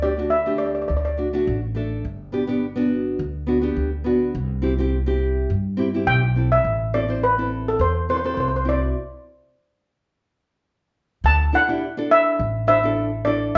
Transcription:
Already playing: upright bass D2
0.02 nylon-string guitar A3 D4 G4, steel pan D5
0.17 nylon-string guitar A3 D4 F#4
0.30 steel pan E5
0.46 nylon-string guitar A3 D4 G4
0.58 steel pan D5
0.66 steel pan D5
0.75 steel pan D5
0.82 steel pan D5
0.88 upright bass D2, steel pan D5
0.97 steel pan D5
1.05 steel pan D5
1.17 nylon-string guitar A3 D4 F#4
1.33 nylon-string guitar A3 D4 F#4
1.47 upright bass A1
1.75 nylon-string guitar A3 D4 A4
2.05 upright bass G1
2.32 nylon-string guitar B3 D4 G4
2.47 nylon-string guitar B3 D4 G4
2.76 nylon-string guitar B3 D4 F#4
3.19 upright bass D2
3.47 nylon-string guitar B3 D4 F#4
3.62 nylon-string guitar B3 D4 G4
3.76 upright bass D2
4.04 nylon-string guitar B3 D4 F#4
4.35 upright bass C2
4.62 nylon-string guitar C4 E4 G4
4.78 nylon-string guitar C4 E4 G4
5.06 nylon-string guitar C4 E4 G4
5.50 upright bass G2
5.77 nylon-string guitar C4 E4 G4
5.94 nylon-string guitar C4 E4 G4
6.07 upright bass B1, steel pan G5
6.36 nylon-string guitar C4 E4 A4
6.52 steel pan E5
6.64 upright bass A1
6.94 nylon-string guitar C4 E4 A4, steel pan D5
7.08 nylon-string guitar C4 E4 C5
7.24 steel pan B4
7.38 nylon-string guitar C4 E4 A4
7.68 steel pan A4
7.79 upright bass E2, steel pan C5
8.09 nylon-string guitar C4 E4 A4, steel pan C5
8.17 steel pan C5
8.24 nylon-string guitar C4 E4 A4, steel pan C5
8.34 upright bass C2, steel pan C5
8.40 steel pan C5
8.48 steel pan C5
8.56 steel pan C5
8.65 nylon-string guitar C4 E4 F#4
8.69 steel pan D5
11.24 upright bass D2, steel pan A5
11.53 nylon-string guitar D4 E4 A4, steel pan F#5
11.68 nylon-string guitar D4 E4 G4
11.97 nylon-string guitar D4 E4 A4
12.11 steel pan E5
12.39 upright bass A1
12.67 nylon-string guitar D4 E4 C5, steel pan E5
12.83 nylon-string guitar D4 E4 A4
13.25 nylon-string guitar D4 E4 A4, steel pan D5

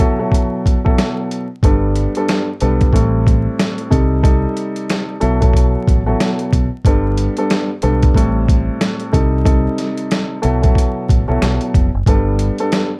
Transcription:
0.00 upright piano B2 F#3 E4 A4
0.19 upright piano B2 F#3 E4 A4
0.32 kick, closed hi-hat
0.66 kick, closed hi-hat
0.85 upright piano B2 F#3 E4 A4, kick
0.98 snare, closed hi-hat
1.31 closed hi-hat
1.63 fingered electric bass G1, upright piano G2 G3 B3 A4, kick, closed hi-hat
1.96 closed hi-hat
2.15 upright piano G2 G3 B3 A4, closed hi-hat
2.29 snare, closed hi-hat
2.60 fingered electric bass B1, upright piano G2 G3 B3 A4, closed hi-hat
2.81 kick, closed hi-hat
2.93 fingered electric bass A1, upright piano A2 G3 C4 A4, kick, closed hi-hat
3.27 kick, closed hi-hat
3.60 snare, closed hi-hat
3.78 closed hi-hat
3.90 fingered electric bass C2, upright piano C3 G3 D#4 A4, kick, closed hi-hat
4.23 upright piano C3 G3 D#4 A4, kick, closed hi-hat
4.57 closed hi-hat
4.76 closed hi-hat
4.89 snare, closed hi-hat
5.20 fingered electric bass B1, upright piano B2 F#3 E4 A4, closed hi-hat
5.41 upright piano B2 F#3 E4 A4, kick, closed hi-hat
5.54 kick, closed hi-hat
5.88 fingered electric bass A1, kick, closed hi-hat
6.06 upright piano B2 F#3 E4 A4
6.20 snare, closed hi-hat
6.39 closed hi-hat
6.53 fingered electric bass B1, kick, closed hi-hat
6.85 fingered electric bass G1, upright piano G2 G3 B3 A4, kick, closed hi-hat
7.18 closed hi-hat
7.37 upright piano G2 G3 B3 A4, closed hi-hat
7.50 snare, closed hi-hat
7.82 fingered electric bass B1, upright piano G2 G3 B3 A4, closed hi-hat
8.02 kick, closed hi-hat
8.14 fingered electric bass A1, upright piano A2 G3 C4 A4, kick, closed hi-hat
8.48 kick, closed hi-hat
8.81 snare, closed hi-hat
9.00 closed hi-hat
9.12 fingered electric bass C2, upright piano C3 G3 D#4 A4, kick, closed hi-hat
9.45 upright piano C3 G3 D#4 A4, kick, closed hi-hat
9.78 snare, closed hi-hat
9.97 closed hi-hat
10.11 snare, closed hi-hat
10.42 fingered electric bass B1, upright piano B2 F#3 E4 A4, closed hi-hat
10.62 upright piano B2 F#3 E4 A4, kick, closed hi-hat
10.75 kick, closed hi-hat
11.09 fingered electric bass A1, kick, closed hi-hat
11.28 fingered electric bass B1, upright piano B2 F#3 E4 A4
11.42 fingered electric bass B1, snare, closed hi-hat
11.61 closed hi-hat
11.74 fingered electric bass F1, kick, closed hi-hat
11.94 fingered electric bass F#1
12.06 fingered electric bass G1, upright piano G2 G3 B3 A4, kick, closed hi-hat
12.39 closed hi-hat
12.58 upright piano G2 G3 B3 A4, closed hi-hat
12.72 snare, closed hi-hat

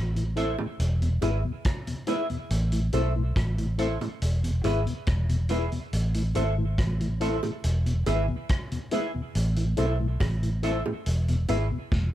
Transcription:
Already playing: fingered electric bass A1
0.16 tonewheel organ A2 E3, closed hi-hat
0.36 tonewheel organ A3 C4 E4, reed electric piano E4 A4 C5 E5, clean electric guitar E4 A4 C5 E5, closed hi-hat
0.59 tonewheel organ A2 E3, high bongo
0.80 fingered electric bass E1, closed hi-hat
1.02 tonewheel organ E2 B2, closed hi-hat
1.21 fingered electric bass G#1, tonewheel organ G#3 B3 E4, reed electric piano E4 G#4 B4 E5, clean electric guitar E4 G#4 B4 E5, closed hi-hat, high bongo
1.45 tonewheel organ E2 B2
1.65 kick, cross-stick, closed hi-hat
1.87 tonewheel organ E2 B2, closed hi-hat
2.07 tonewheel organ G#3 B3 E4, reed electric piano E4 G#4 B4 E5, clean electric guitar E4 G#4 B4 E5, closed hi-hat, low bongo
2.30 tonewheel organ E2 B2, closed hi-hat
2.50 fingered electric bass A1, closed hi-hat
2.72 tonewheel organ A2 E3, closed hi-hat
2.93 fingered electric bass B1, tonewheel organ A3 C4 E4, reed electric piano E4 A4 C5 E5, clean electric guitar E4 A4 C5 E5, closed hi-hat, high bongo
3.16 tonewheel organ A2 E3
3.36 fingered electric bass A1, kick, cross-stick, closed hi-hat
3.58 tonewheel organ A2 E3, closed hi-hat
3.78 tonewheel organ A3 C4 E4, reed electric piano E4 A4 C5 E5, clean electric guitar E4 A4 C5 E5, closed hi-hat
4.01 tonewheel organ A2 E3, closed hi-hat, high bongo
4.22 fingered electric bass E1, closed hi-hat
4.43 tonewheel organ E2 B2, closed hi-hat
4.64 fingered electric bass G#1, tonewheel organ G#3 B3 E4, reed electric piano E4 G#4 B4 E5, clean electric guitar E4 G#4 B4 E5, closed hi-hat, high bongo
4.86 tonewheel organ E2 B2, closed hi-hat
5.07 fingered electric bass E1, kick, cross-stick, closed hi-hat
5.29 tonewheel organ E2 B2, closed hi-hat
5.49 tonewheel organ G#3 B3 E4, reed electric piano E4 G#4 B4 E5, clean electric guitar E4 G#4 B4 E5, closed hi-hat, low bongo
5.72 tonewheel organ E2 B2, closed hi-hat
5.93 fingered electric bass A1, closed hi-hat
6.14 tonewheel organ A2 E3, closed hi-hat
6.35 fingered electric bass G#1, tonewheel organ A3 C4 E4, reed electric piano E4 A4 C5 E5, clean electric guitar E4 A4 C5 E5, closed hi-hat, high bongo
6.58 tonewheel organ A2 E3
6.78 fingered electric bass A1, kick, cross-stick, closed hi-hat
7.01 tonewheel organ A2 E3, closed hi-hat
7.20 tonewheel organ A3 C4 E4, reed electric piano E4 A4 C5 E5, clean electric guitar E4 A4 C5 E5, closed hi-hat
7.43 tonewheel organ A2 E3, closed hi-hat, high bongo
7.64 fingered electric bass E1, closed hi-hat
7.86 tonewheel organ E2 B2, closed hi-hat
8.06 fingered electric bass G#1, tonewheel organ G#3 B3 E4, reed electric piano E4 G#4 B4 E5, clean electric guitar E4 G#4 B4 E5, closed hi-hat, high bongo
8.28 tonewheel organ E2 B2
8.49 kick, cross-stick, closed hi-hat
8.72 tonewheel organ E2 B2, closed hi-hat
8.91 tonewheel organ G#3 B3 E4, reed electric piano E4 G#4 B4 E5, clean electric guitar E4 G#4 B4 E5, closed hi-hat, low bongo
9.14 tonewheel organ E2 B2
9.35 fingered electric bass A1, closed hi-hat
9.56 tonewheel organ A2 E3, closed hi-hat
9.77 fingered electric bass B1, tonewheel organ A3 C4 E4, reed electric piano E4 A4 C5 E5, clean electric guitar E4 A4 C5 E5, closed hi-hat, high bongo
10.00 tonewheel organ A2 E3
10.20 fingered electric bass A1, kick, cross-stick, closed hi-hat, high bongo
10.43 tonewheel organ A2 E3, closed hi-hat
10.63 tonewheel organ A3 C4 E4, reed electric piano E4 A4 C5 E5, clean electric guitar E4 A4 C5 E5, closed hi-hat
10.86 tonewheel organ A2 E3, high bongo
11.06 fingered electric bass E1, closed hi-hat
11.28 tonewheel organ E2 B2, closed hi-hat
11.48 fingered electric bass G#1, tonewheel organ G#3 B3 E4, reed electric piano E4 G#4 B4 E5, clean electric guitar E4 G#4 B4 E5, closed hi-hat, high bongo
11.71 tonewheel organ E2 B2
11.92 fingered electric bass E1, kick, snare

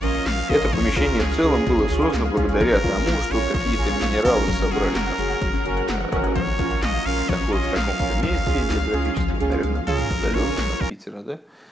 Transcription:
0.03 analog synth bass A#1, analog polysynth C#4 F4 A#4, muted trumpet D#5, closed hi-hat
0.14 synth pluck F5, closed hi-hat
0.26 analog synth bass A#1, synth pluck F5, muted trumpet F5, snare, clap, closed hi-hat
0.38 synth pluck F5
0.49 analog synth bass A#1, analog polysynth C#4 F4 A#4, muted trumpet D#5, synth pluck F5, kick, closed hi-hat
0.61 synth pluck F5, closed hi-hat
0.73 analog synth bass C#2, synth pluck F3, muted trumpet C#5, kick, closed hi-hat
0.85 synth pluck C#4
0.96 analog synth bass C#2, analog polysynth C#4 F4 G#4, synth pluck F4, muted trumpet A#4, kick, closed hi-hat
1.08 synth pluck F5, closed hi-hat
1.20 analog synth bass C#2, muted trumpet G#4, synth pluck F5, snare, clap, closed hi-hat
1.32 synth pluck F5
1.43 analog synth bass C#2, analog polysynth C#4 F4 G#4, closed hi-hat
1.55 synth pluck F5, closed hi-hat
1.67 analog synth bass C#2, synth pluck F3, kick, closed hi-hat
1.79 synth pluck C#4
1.90 analog synth bass C#2, analog polysynth C#4 F4 G#4, closed hi-hat
2.02 synth pluck F5, closed hi-hat
2.13 analog synth bass C#2, synth pluck F5, snare, clap, closed hi-hat
2.25 synth pluck F5
2.37 analog synth bass C#2, analog polysynth C#4 F4 G#4, synth pluck F5, kick, closed hi-hat
2.49 synth pluck F5, closed hi-hat
2.60 analog synth bass A#1, synth pluck F3, muted trumpet A#4, kick, closed hi-hat
2.72 synth pluck C#4
2.84 analog synth bass A#1, analog polysynth C#4 F4 A#4, synth pluck F4, kick, closed hi-hat
2.96 synth pluck F5, closed hi-hat
3.07 analog synth bass A#1, synth pluck F5, snare, clap, closed hi-hat
3.19 synth pluck F5
3.31 analog synth bass A#1, analog polysynth C#4 F4 C#5, muted trumpet C#5, closed hi-hat
3.43 synth pluck F5, closed hi-hat
3.54 analog synth bass A#1, synth pluck F3, muted trumpet C#5, kick, closed hi-hat
3.66 synth pluck C#4
3.78 analog synth bass A#1, analog polysynth C#4 F4 G#4, closed hi-hat
3.89 synth pluck F5, closed hi-hat
4.01 analog synth bass A#1, synth pluck F5, snare, clap, closed hi-hat
4.13 synth pluck F5
4.24 analog synth bass A#1, analog polysynth C#4 F4 A#4, muted trumpet A#4, synth pluck F5, kick, closed hi-hat
4.36 synth pluck F5, closed hi-hat
4.48 analog synth bass F#1, synth pluck F#3, kick, closed hi-hat
4.60 synth pluck C#4
4.71 analog synth bass F#1, analog polysynth C#4 F#4 A#4, synth pluck F#4, muted trumpet G#4, closed hi-hat
4.83 synth pluck F#5, closed hi-hat
4.95 analog synth bass F#1, muted trumpet A#4, synth pluck F#5, snare, clap, closed hi-hat
5.07 synth pluck F#5
5.18 analog synth bass F#1, analog polysynth C#4 F#4 G#4, closed hi-hat
5.30 synth pluck F#5, closed hi-hat
5.42 analog synth bass F#1, synth pluck F#3, kick, closed hi-hat
5.53 synth pluck C#4
5.65 analog synth bass F#1, analog polysynth C#4 F#4 A#4, closed hi-hat
5.77 synth pluck F#5, closed hi-hat
5.88 analog synth bass F#1, synth pluck F#5, snare, clap, closed hi-hat
6.00 synth pluck F#5
6.12 analog synth bass F#1, analog polysynth C#4 F#4 A#4, synth pluck F#5, kick, closed hi-hat
6.24 synth pluck F#5, closed hi-hat
6.35 analog synth bass A#1, synth pluck F3, muted trumpet C#5, kick, closed hi-hat
6.47 synth pluck C#4
6.59 analog synth bass A#1, analog polysynth C#4 F4 A#4, synth pluck F4, kick, closed hi-hat
6.71 synth pluck F5, closed hi-hat
6.82 analog synth bass A#1, muted trumpet D#5, synth pluck F5, snare, clap, closed hi-hat
6.94 synth pluck F5
7.06 analog synth bass A#1, analog polysynth C#4 F4 A#4, muted trumpet F5, closed hi-hat
7.17 synth pluck F5, closed hi-hat
7.29 analog synth bass A#1, synth pluck F3, muted trumpet C#5, kick, closed hi-hat
7.41 synth pluck C#4
7.52 analog synth bass A#1, analog polysynth C#4 F4 C#5, muted trumpet D#5, closed hi-hat
7.64 synth pluck F5, closed hi-hat
7.76 analog synth bass A#1, muted trumpet F5, synth pluck F5, snare, clap, closed hi-hat
7.88 synth pluck F5
7.99 analog synth bass A#1, analog polysynth C#4 F4 A#4, synth pluck F5, kick, closed hi-hat
8.11 synth pluck F5, closed hi-hat
8.23 analog synth bass C#2, synth pluck F3, muted trumpet F5, kick, closed hi-hat
8.35 synth pluck C#4
8.46 analog synth bass C#2, analog polysynth C#4 F4 G#4, synth pluck F4, kick, closed hi-hat
8.58 synth pluck F5, closed hi-hat
8.70 analog synth bass C#2, synth pluck F5, snare, clap, closed hi-hat
8.82 synth pluck F5
8.93 analog synth bass C#2, analog polysynth C#4 F4 G#4, closed hi-hat
9.05 synth pluck F5, closed hi-hat
9.17 analog synth bass C#2, synth pluck F3, kick, closed hi-hat
9.28 synth pluck C#4
9.40 analog synth bass C#2, analog polysynth C#4 F4 G#4, closed hi-hat
9.52 synth pluck F5, closed hi-hat
9.63 analog synth bass C#2, synth pluck F5, closed hi-hat, high tom
9.75 synth pluck F5
9.87 analog synth bass C#2, analog polysynth C#4 F4 G#4, muted trumpet A#4, synth pluck F5, closed hi-hat, mid tom
9.99 synth pluck F5, closed hi-hat, floor tom
10.11 analog synth bass A#1, kick, closed hi-hat, crash
10.34 analog synth bass A#1, analog polysynth C#4 F4 A#4, muted trumpet C#5, closed hi-hat
10.46 closed hi-hat
10.58 analog synth bass A#1, snare, clap, closed hi-hat
10.81 analog synth bass A#1, analog polysynth C#4 F4 A#4, muted trumpet A#4, kick, closed hi-hat

